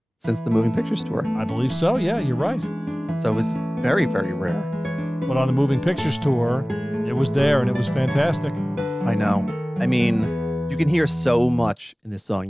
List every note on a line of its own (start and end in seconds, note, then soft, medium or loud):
0.24 1.66 E3 soft
0.51 1.23 A3 soft
0.77 1.48 C#4 soft
0.99 1.71 B3 soft
1.25 1.72 A3 soft
1.49 1.72 C#4 soft
1.70 3.06 E3 soft
1.95 2.61 G#3 soft
2.17 2.86 D4 soft
2.39 3.10 C#4 soft
2.62 3.10 G#3 soft
2.87 3.11 D4 soft
3.08 4.46 E3 soft
3.31 3.98 A3 soft
3.55 4.22 C#4 soft
3.77 4.49 B3 soft
4.00 4.49 A3 soft
4.24 4.49 C#4 soft
4.48 5.92 E3 soft
4.72 5.47 G#3 soft
4.85 5.21 C#5 soft
4.98 5.71 D4 soft
5.22 5.97 C#4 soft
5.22 5.94 B4 soft
5.48 5.97 G#3 soft
5.72 5.97 D4 soft
5.98 7.37 A2 soft
5.98 6.68 A4 medium
6.21 7.15 E3 soft
6.47 6.92 A3 soft
6.70 7.42 G#3 soft
6.70 7.39 G#4 medium
6.93 7.41 A3 soft
7.16 7.38 E3 soft
7.38 8.75 A2 soft
7.38 7.73 G4 soft
7.63 8.55 G3 soft
7.75 8.07 D5 medium
7.87 8.31 E3 soft
8.08 8.77 D3 soft
8.08 8.76 C#5 medium
8.32 8.80 E3 soft
8.56 8.80 G3 soft
8.77 9.48 D3 soft
8.77 9.47 B4 medium
9.00 9.24 F#3 soft
9.25 9.47 F#3 soft
9.25 9.48 A3 soft
9.47 10.19 D#3 soft
9.47 10.20 A4 medium
9.76 9.99 F#3 soft
10.00 10.21 F#3 soft
10.00 10.22 B3 soft
10.19 11.70 E2 soft
10.19 11.71 E3 soft
10.19 11.71 B3 soft
10.24 11.35 G#4 soft